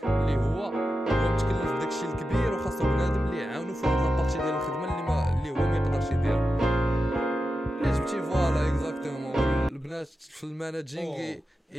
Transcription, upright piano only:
0.03 A#3 E4 F#4 G#4 C#5
0.72 A#3 E4 F#4 G#4 C#5
1.06 A#3 D#4 G4 G#4 C5
1.60 A#3 D#4 G4 G#4
1.64 D#5
2.30 A#3 D#4 G4 G#4
2.34 C5
2.80 A#3 D#4 G4 G#4 C5
3.83 C4 D#4 F#4 A#4 C5
4.36 C4 D#4 F#4 A#4 D#5
4.53 F#5 C6
4.72 D#5 A#5
4.88 D#5 G#5 C6
5.07 C5 F#5 A#5
5.22 A5
5.55 C#4 D#4 F4 A4 C5 G5
5.92 F5
6.25 C#4 D#4 F4 A4 C#5 D#5
6.59 A#3 C#4 F4 G#4 C5
7.12 A#3 C#4 F4 G#4 B4
7.22 C5
7.81 A#3 C#4 F4 G#4 D#5
8.31 A#3 C4 F4 G#4 C5
8.38 C#4
9.34 A#3 C#4 E4 G4 C5

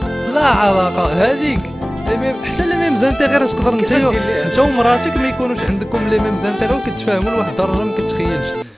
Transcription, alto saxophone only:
0.07 C5
0.32 A4
0.84 A4
2.35 G4
3.12 E5
3.39 A4
4.15 C5
4.92 E5
6.47 G4
7.27 E5
7.51 A4
8.30 C5
8.55 A4

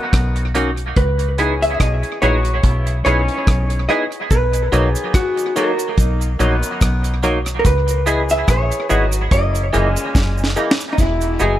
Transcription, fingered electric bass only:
0.13 B1
0.97 C#2
1.80 B1
2.23 A#1
2.64 B1
3.06 B1
3.47 B1
4.31 B1
4.73 B1
5.98 B1
6.40 A#1
6.82 B1
7.65 C#2
8.48 A#1
8.91 G#1
9.32 F#1
9.75 F#1
10.15 F#1
10.99 E1
11.41 F#1

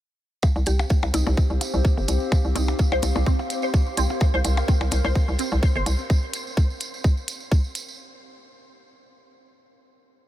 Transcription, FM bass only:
0.56 C2
0.67 C2
1.03 C2
1.14 C2
1.27 C2
1.50 C2
1.74 C2
1.97 G1
2.08 C2
2.45 C2
2.56 C2
2.92 C2
3.03 C2
3.16 C2
3.97 C2
4.34 C2
4.45 C2
4.81 C2
4.92 C2
5.05 C2
5.28 C2
5.52 C2
5.76 G1
5.86 C2

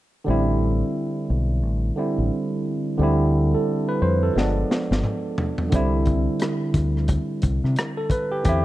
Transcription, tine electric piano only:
0.24 D3 G3 C4
0.30 E4
1.96 D3 G3 C4 E4
2.98 D3 G3 C4
3.03 E4
3.54 A4
3.89 B4
4.02 C5
4.23 A4
4.33 F3 G#3
4.37 B3 D4
5.70 D3 G3 C4
5.75 E4
7.97 A4
8.11 B4
8.32 G4
8.43 D3 C4 G4
8.49 E4

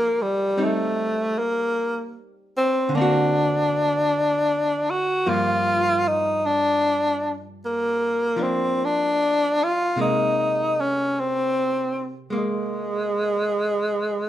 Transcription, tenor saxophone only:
Already playing: A#3
0.22 G3
0.63 A3
1.39 A#3
2.57 C4
2.95 D4
4.90 F#4
5.29 F4
6.08 D#4
6.46 D4
7.65 A#3
8.43 C4
8.85 D4
9.63 F4
10.02 D#4
10.80 C#4
11.20 C4
12.37 G#3

